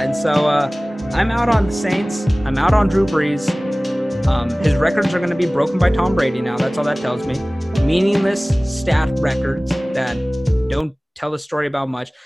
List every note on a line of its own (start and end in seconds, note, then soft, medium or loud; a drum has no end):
0.00 2.65 D3 medium
0.00 0.48 G#3 medium
0.00 2.65 G#3 medium
0.00 8.88 C4 medium
0.00 0.45 D4 medium
0.00 0.46 E4 medium
0.00 0.72 E4 medium
0.00 0.46 B4 medium
0.00 1.93 E5 loud
0.34 snare loud
0.34 shaker medium
0.60 shaker soft
0.72 2.67 F#4 medium
0.72 closed hi-hat medium
0.72 shaker medium
0.98 1.12 C2 medium
0.98 shaker soft
1.11 1.48 B1 medium
1.11 shaker medium
1.38 shaker soft
1.49 2.27 G#3 medium
1.49 2.28 D4 medium
1.49 2.28 E4 medium
1.49 2.29 G#4 loud
1.49 closed hi-hat medium
1.49 shaker soft
1.54 kick loud
1.77 shaker soft
1.90 snare loud
1.90 shaker medium
2.16 shaker soft
2.27 2.63 G#1 medium
2.27 kick medium
2.27 closed hi-hat medium
2.27 shaker soft
2.55 shaker soft
2.68 3.04 A1 loud
2.68 5.78 C3 medium
2.68 3.75 G3 medium
2.68 5.78 G3 medium
2.68 3.75 C4 medium
2.68 5.78 D4 medium
2.68 3.76 D4 medium
2.68 2.79 A#4 medium
2.68 kick loud
2.68 shaker medium
2.78 3.80 B4 medium
2.94 shaker soft
3.08 3.50 B4 medium
3.08 closed hi-hat medium
3.08 shaker soft
3.46 4.25 C5 loud
3.46 snare loud
3.46 shaker medium
3.72 shaker soft
3.85 closed hi-hat medium
3.85 shaker medium
4.11 4.24 A1 medium
4.11 shaker soft
4.23 4.59 E2 medium
4.23 5.43 D5 loud
4.23 kick medium
4.23 shaker medium
4.50 shaker soft
4.60 5.39 G3 medium
4.60 5.39 C4 medium
4.60 5.40 D4 medium
4.60 5.41 B4 medium
4.60 closed hi-hat medium
4.60 shaker soft
4.66 kick medium
4.90 shaker soft
5.02 snare loud
5.02 shaker medium
5.27 shaker soft
5.42 5.83 B4 loud
5.42 closed hi-hat medium
5.42 shaker soft
5.67 shaker soft
5.80 6.15 A1 medium
5.80 8.89 E3 medium
5.80 6.86 A3 medium
5.80 8.89 A3 medium
5.80 5.89 B3 medium
5.80 8.89 G4 medium
5.80 6.87 G4 medium
5.80 8.15 A4 loud
5.80 6.88 B4 medium
5.80 kick loud
5.80 shaker medium
5.87 6.90 C4 medium
6.05 shaker soft
6.19 closed hi-hat medium
6.19 shaker soft
6.58 snare loud
6.58 shaker medium
6.83 shaker soft
6.96 closed hi-hat medium
6.96 shaker medium
7.22 7.36 E1 medium
7.22 shaker soft
7.34 7.72 E2 medium
7.34 shaker medium
7.61 shaker soft
7.73 8.51 A3 medium
7.73 8.52 C4 medium
7.73 8.52 G4 medium
7.73 8.53 D5 loud
7.73 kick medium
7.73 closed hi-hat medium
7.73 shaker medium
8.00 shaker soft
8.13 snare loud
8.13 shaker medium
8.38 shaker soft
8.50 8.86 B1 medium
8.50 kick medium
8.50 closed hi-hat medium
8.50 shaker soft
8.78 shaker soft
8.90 9.49 C2 loud
8.90 9.97 G3 medium
8.90 9.98 C4 medium
8.90 9.98 E4 medium
8.90 9.99 C5 loud
8.90 9.67 C5 loud
8.90 kick loud
8.90 shaker medium
9.17 shaker soft
9.30 closed hi-hat medium
9.30 shaker soft
9.57 9.69 B1 medium
9.68 10.11 C5 medium
9.68 snare loud
9.68 shaker medium
9.94 muted upright bass stroke soft
9.94 shaker soft
10.07 10.44 C2 medium
10.07 10.47 B4 medium
10.07 closed hi-hat medium
10.07 shaker medium
10.33 shaker soft
10.46 10.80 B1 medium
10.46 10.80 A4 loud
10.46 kick medium
10.46 shaker medium
10.72 shaker soft